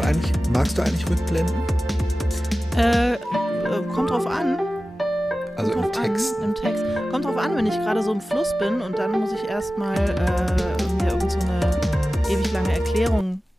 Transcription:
0.00 D2 F3 A3 C4 F4 A4 C5 A5, kick, closed hi-hat
0.06 F4
0.14 closed hi-hat
0.24 D2, kick
0.34 kick, closed hi-hat
0.44 closed hi-hat
0.55 D2, kick, closed hi-hat
0.65 snare, closed hi-hat
0.86 snare, closed hi-hat
0.96 closed hi-hat
1.07 D2, kick, closed hi-hat
1.17 closed hi-hat
1.27 closed hi-hat
1.38 closed hi-hat
1.48 closed hi-hat
1.69 D2, kick, closed hi-hat
1.79 closed hi-hat
1.89 D2, kick, snare
1.99 kick, closed hi-hat
2.10 closed hi-hat
2.20 D2, kick, closed hi-hat
2.31 closed hi-hat, open hi-hat
2.38 closed hi-hat
2.44 closed hi-hat
2.51 snare, closed hi-hat
2.62 closed hi-hat
2.72 D2, kick, closed hi-hat
2.82 closed hi-hat
2.93 kick, snare
3.31 F3 A3 D4 D5
3.37 F4
3.65 C5
3.96 A4
4.17 G4
4.38 F4
4.58 G4
5.00 D5
5.31 C5
5.62 A4
5.83 G4
6.03 A4
6.62 F3 A3 D4 D5
6.68 F4
6.96 C5
7.27 A4
7.48 G4
7.69 F4
7.90 G4
8.31 D5
8.62 C5
8.93 A4
9.14 G4
9.34 A4
9.94 D2 F3 A#3 D4 F4 A#4 D5 A#5, kick, closed hi-hat
9.99 F4
10.07 closed hi-hat
10.17 D2, kick
10.27 C5, kick, closed hi-hat
10.37 closed hi-hat
10.48 D2, kick, closed hi-hat
10.58 A4, snare, closed hi-hat
10.79 G4, snare, closed hi-hat
10.89 closed hi-hat
11.00 D2 F4, kick, closed hi-hat
11.10 closed hi-hat
11.20 G4, closed hi-hat
11.31 closed hi-hat
11.41 closed hi-hat
11.62 D2 D5, kick, closed hi-hat
11.72 closed hi-hat
11.82 D3, kick, snare
11.92 C5, kick, closed hi-hat
12.03 closed hi-hat
12.13 D2, kick, closed hi-hat
12.24 A#4, open hi-hat
12.45 A4, snare, closed hi-hat
12.55 closed hi-hat
12.65 D2 A#4, kick, closed hi-hat
12.76 closed hi-hat
12.86 closed hi-hat
12.96 closed hi-hat
13.06 D2, kick, closed hi-hat

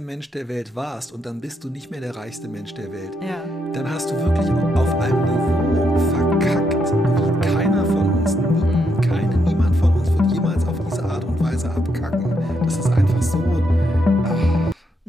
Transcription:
0.40 E3 D4 G4
4.27 E2
4.39 G3
4.51 B2
4.63 E3
4.75 E2
4.87 E3
4.99 A2
5.11 B2
5.23 G2
5.35 B2
5.48 E2
5.60 E3
5.72 E2
5.84 E2
5.96 E2
6.08 B2
6.20 E2
6.32 G3
6.44 B2
6.56 E3
6.68 E2
6.80 E3
6.93 A2
7.05 B2
7.17 G2
7.29 B2
7.41 G2
7.53 B2
7.65 G3
7.77 E2
7.89 G3
8.01 G2
8.14 E2 E3 D4 G4
8.26 G3
8.38 B2
8.50 E3
8.62 E2
8.74 E3
8.86 A2
8.99 B2
9.11 G2
9.23 B2
9.35 E2
9.47 E3
9.59 E2
9.71 E2
9.83 E2
9.95 B2
10.07 E2
10.19 G3
10.32 B2
10.44 E3
10.56 E2
10.68 E3
10.80 A2
10.92 B2
11.04 G2
11.16 B2
11.28 E2
11.41 E3
11.53 E2
11.65 E2
11.77 E2
11.89 B2
12.01 E2 B4
12.13 G3
12.25 B2
12.37 E3
12.49 E2
12.61 E3
12.73 A2
12.85 B2
12.97 G2
13.10 B2
13.22 E2
13.34 E3
13.46 E2
13.58 E2
13.70 E2
13.82 B2
13.94 E2
14.06 G3
14.19 B2
14.31 E3
14.43 E2
14.55 E3
14.67 A2

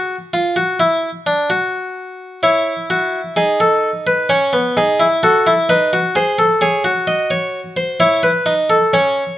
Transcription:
Already playing: F#4
0.34 F4
0.56 F#4
0.80 E4
1.27 D4
1.50 F#4
2.43 E4 C#5
2.90 F#4
3.36 D#4 G#4
3.60 A4
4.07 B4
4.29 C#4 C#5
4.53 B3
4.77 D#4 G#4
5.00 E4
5.23 F#4 A4
5.47 E4
5.69 D#4 B4
5.93 F#4
6.16 G#4 C5
6.39 A4
6.61 G#4 C#5
6.84 F#4
7.07 D#5
7.31 C#5
7.77 C5
8.00 E4 C#5
8.23 B4
8.46 D#4
8.70 A4
8.93 C#4 C#5

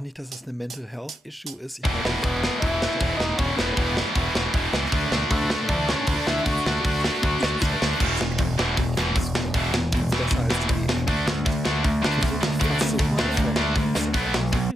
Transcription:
0.32 closed hi-hat
0.70 closed hi-hat
1.09 closed hi-hat
1.46 closed hi-hat
1.84 E1 E2 B2 E3, kick, open hi-hat
2.04 E1 E2 B2 E3, snare
2.23 E1 E2 B2 E3 B3 B4, kick, open hi-hat
2.42 E2 B2 E3, snare
2.60 E1 E2 B2 E3 E4 E5, kick, open hi-hat
2.81 E2 B2 E3, snare
3.01 E1 E2 B2 E3, kick, open hi-hat
3.17 E1 E2 B2 D#4 D#5, snare
3.21 E3
3.38 E1 E2 B2 E3 C#4 C#5, kick, open hi-hat
3.57 E1 E2 B2 E3 B3 B4, snare
3.77 E1 E2 B2 E3, kick, open hi-hat
3.97 E2 B2 E3, snare
4.15 E1 E2 B2 E3, kick, open hi-hat
4.34 E1 E2 B2 E3, snare
4.54 E1 E2 B2 E3, kick, open hi-hat
4.73 C#2 E2 B2 E3, snare
4.92 D2 D3 A3 D4, kick, open hi-hat
5.11 D2 D3 A3 D4, snare
5.31 D2 D3 A3 D4 A4, kick, open hi-hat
5.49 D3 A3 D4, snare
5.68 D2 D3 A3 D4 D5, kick, open hi-hat
5.88 D3 A3 C#4 D4 C#5, snare
6.07 D2 D3 A3 D4 D5, kick, open hi-hat
6.27 D2 D3 A3 D4 E4 E5, snare
6.45 D2 D3 A3 D4 F#4 F#5, kick, open hi-hat
6.65 D2 D3 A3 D4, snare
6.83 D2 D3 A3 D4, kick, open hi-hat
7.03 D3 A3 D4, snare
7.22 D2 D3 A3 D4, kick, open hi-hat
7.42 D2 D3 A3 D4, snare
7.60 D2 D3 A3 D4, kick, open hi-hat
7.80 D2 D3 A3 D4, snare
7.99 E1 E2 B2 E3, kick, crash
8.20 E1 E2 B2, snare
8.38 E1 E2 B2, kick, open hi-hat
8.58 E1 E2 B2 E3, snare
8.77 E1 E2 B2, kick, open hi-hat
8.97 E1 E2 B2 E3, snare
9.16 E1 E2 B2, kick, open hi-hat
9.34 E1 E2 B2, snare
9.54 E1 E2 B2 E3, kick, open hi-hat
9.73 E1 E2 B2, snare
9.92 E1 E2 B2, kick, open hi-hat
10.11 E1 E2 B2 E3, snare
10.31 E1 E2 B2, kick, open hi-hat
10.50 E1 E2 B2 E3, snare
10.69 E1 E2 B2, kick, open hi-hat
10.88 E1 E2 B2, snare
11.07 D2 D3 A3 D4, kick, open hi-hat
11.26 D2 D3 A3, snare
11.45 D2 D3 A3, kick, open hi-hat
11.65 D2 D3 A3 D4, snare
11.84 D2 D3 A3, kick, open hi-hat
12.02 D2 D3 A3 D4, snare
12.22 D2 D3 A3, kick, open hi-hat
12.41 D2 D3 A3, snare
12.60 D2 D3 A3 D4, kick, open hi-hat
12.80 D2 D3 A3, snare
12.98 D2 D3 A3, kick, open hi-hat
13.18 D2 D3 A3 D4, snare
13.37 D2 D3 A3, kick, open hi-hat
13.56 D2 D3 A3 D4, snare
13.76 D2 D3 A3, kick, open hi-hat
13.95 D2 D3 A3, snare
14.13 B1 B2 F#3 B3, kick, open hi-hat
14.34 B1 B2 F#3, snare
14.52 B1 B2 F#3, kick, open hi-hat

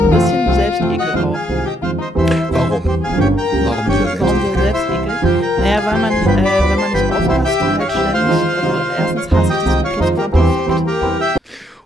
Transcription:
Already playing: A#4
0.00 D2 D#2
0.06 E2
0.11 F2 C3 F3 A3 C4 F4
0.46 C2 C3 F3 A3 C4 F4
0.79 F2 C3 F3 A3 C4 F4
0.98 F#4 D#5 F#5
1.13 F2 D#3 F3 G#3 C4 F4 C5 F5
1.32 G#4 F5 G#5
1.48 C2 C3 D#3 G#3 C4 F4
1.65 G4 D#5 G5
1.82 F2 D#3 F3 G#3 C4 F4 C5 F5
1.99 D#4 C5 D#5
2.15 E2 E3 G3 C4 E4 G4 C5 E5
2.49 E2 E3 G3 C4 E4 G4 E5
2.53 C5
2.68 C4 G#4 C5
2.83 E2 E3 G3 C4 G4
2.88 G4 C5
3.02 E2 G#4 F5 G#5
3.06 E1 F1 F2
3.13 F#1 F#2 C#3
3.17 G1 G2 G3 A#3 G4 C#5 G5
3.35 A#4 G5 A#5
3.52 C#2 C#3 G3 A#3 G4
3.70 G#4 F5 G#5
3.86 G1 G2 C#3 G3 A#3 G4 C#5 G5
4.04 F4 C#5 F5
4.20 C2 C3 F3 G#3 F4 G4 C5 G5
4.54 C2 C3 F3 G#3 F4 G4 C5 G5
4.72 E4 C5 E5
4.88 C2 C3 E3 G3 E4
5.06 G#4 F5 G#5
5.22 F2 C3 F3 G3 C4 F4 G4 C5 G5
5.41 A#4 G5 A#5
5.57 C2 C3 F3 G3 C4 F4
5.74 G#4 F5 G#5
5.91 F2 C3 F3 G3 C4 F4 G4 C5 G5
6.09 E1 E2 C5 G#5 C6
6.16 F1 F2
6.21 F#1 G1 F#2
6.25 G1 G2 D3 G3 B3 F4 B4 G5 B5
6.43 D5 B5 D6
6.59 D2 D3 G3 B3 F4
6.76 C5 A5 C6
6.93 G1 G2 D3 G3 B3 F4 B4 G5 B5
7.11 A1 G4 E5 G5
7.18 A#1 B1
7.23 B1 C2 C3 E3 G3 C4 G4
7.27 C2 G3 C4 E4 C5 E5
7.44 G4 E5 G5
7.60 G1 G2 E3 G3 C4 E4 G4
7.79 F4 C#5 F5
7.87 G4 E5 G5
7.94 C2 C3 E3 G3 C4 E4 G4
8.12 D2 F4 C5 F5
8.20 D#2
8.24 E2
8.28 F2 D#3 F3 G#3 C4 D#4 F4
8.62 C2 C3 D#3 G#3 C4 D#4 F4
8.97 F2 D#3 F3 G#3 C4 D#4 F4
9.16 F4 C#5 F5
9.31 F2 D#3 F3 G#3 C4 D#4 F4 C5 D#5
9.50 G4 D#5 G5
9.65 C2 C3 D#3 G#3 C4 D#4 F4
9.85 F4 C#5 F5
9.99 F2 D#3 F3 G#3 C4 D#4 F4 C5 D#5
10.17 A#3 G4 A#4
10.32 E2 E3 G3 C4 E4 G4 C5
10.66 E2 E3 G3 C4 E4 G4
10.70 G4 C5
10.84 A#3 G4 A#4
11.01 E2 E3 G3 C4 E4 G4
11.17 G4 E5 G5
11.35 A#3

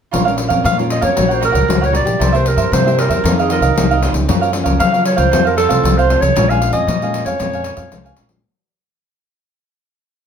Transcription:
0.11 A#1 A#2 A#3 C#4 F4 A#4 C#5 F5, pandeiro
0.25 A#3 C#4 F4 A#4 C#5 F5, pandeiro
0.37 muted cavaquinho stroke, pandeiro
0.48 F2 A#4 C#5 F5, pandeiro
0.64 F2 A#2 F4 A#4 C#5 F5, pandeiro
0.77 A#3 C#4 F4 A#4 C#5 F5, pandeiro
0.90 D#5, pandeiro
1.01 F2 A#4 C#5 F5, pandeiro
1.15 A#1 A#2 A#3 C#4 F#4 A#4 C#5 F#5, pandeiro
1.28 A#4 C#5 F#5, pandeiro
1.33 C5
1.40 F#4 A#4 C#5 F#5, pandeiro
1.52 C#2 A#4 C#5 F#5, pandeiro
1.68 C#2 A#2 A#3 C#4 F#4, pandeiro
1.81 A#4 C#5 F#5, pandeiro
1.92 A#3 C#4 F#4 A#4 C#5 D5 F#5, pandeiro
2.04 A#1 A#3 E4 G4, muted cavaquinho stroke, pandeiro
2.19 C2 C3 E4 A#4 C5 E5, pandeiro
2.32 A#3 E4 G4 A#4 C5 E5, pandeiro
2.45 A#4, muted cavaquinho stroke, pandeiro
2.56 G2 A#4 C5 E5, pandeiro
2.72 G2 C3 E4 A#4 C5 E5, pandeiro
2.85 A#3 E4 G4 A#4 C5 E5, pandeiro
2.99 A#4, pandeiro
3.08 E2 A#4 C5 E5, pandeiro
3.24 F2 D#3 A#3 C4 F4 A#4 D#5 F5, pandeiro
3.34 A#4
3.39 G#4 A#4 D#5 F5, pandeiro
3.50 F4 A#4 D#5 F5, pandeiro
3.60 C2 A#4 D#5 F5, pandeiro
3.76 C2 C3 D#3 A#3 C4, pandeiro
3.91 A#4 D#5 F5, pandeiro
4.01 D#3 A#3 C4 F4 A#4 D#5 F5, pandeiro
4.13 C#2, muted cavaquinho stroke, pandeiro
4.28 F#2 F3 A#3 C#4 F#4 A#4 C#5 F5, pandeiro
4.41 A#4 C#5 F5, pandeiro
4.52 F3 A#3 C#4, muted cavaquinho stroke, pandeiro
4.64 C#2 A#4 C#5 F5, pandeiro
4.79 C#3 F#3 F#4 A#4 C#5 F5, pandeiro
4.92 F3 A#3 C#4 A#4 C#5 F5, pandeiro
5.05 C#5, pandeiro
5.16 C#2 A#4 C5 C#5 F5, pandeiro
5.31 F2 F3 A3 C4 F4 A4 C5 F5, pandeiro
5.45 A4 A#4 C5 F5, pandeiro
5.57 F4 A4 C5 F5, pandeiro
5.69 C2 F3 A3 C4 A4 C5 F5, pandeiro
5.83 C2 C3, pandeiro
5.97 A4 C5 F5, pandeiro
6.09 F3 A3 C4 F4 A4 C5 F5, pandeiro
6.20 C2 C#5, muted cavaquinho stroke, pandeiro
6.36 A#1 A#2 F3 G#3 C#4 A#4 C#5 F5 G#5, pandeiro
6.49 F3 G#3 C#4 C#5 F5 G#5, pandeiro
6.61 muted cavaquinho stroke, pandeiro
6.72 F2 C#5 D#5 F5 G#5, pandeiro
6.87 F2 A#2 A#4 C#5 F5 G#5, pandeiro
7.01 F3 G#3 C#4 C#5 F5 G#5, pandeiro
7.14 pandeiro
7.24 F2 C#5 F5 G#5, pandeiro
7.39 F2 A#2 F3 G#3 C#4 A#4 C#5 F5 G#5, pandeiro
7.53 C#5 F5 G#5, pandeiro
7.64 A#4 C#5 F5 G#5, pandeiro
7.76 F2 C#5 F5, pandeiro
7.91 C2 F2 F3 G#3 C#4, pandeiro
8.05 C#5 F5 G#5, pandeiro
8.16 A#1 F3 G#3 C#4 A#4 C#5 F5 G#5, pandeiro
8.28 F3 G#3 C#4, muted cavaquinho stroke, pandeiro

